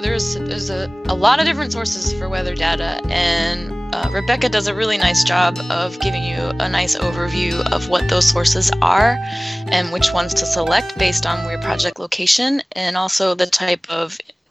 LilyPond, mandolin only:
\new Staff \with { instrumentName = "Mandolin" } { \time 12/8 \key e \mixolydian \tempo 4. = 60 gis''4. r1 r8 | b''4. a''4. g''4. a''4. | a''4. g''4 a''8 e''4 g''8 g''8 e''8 d''8 | }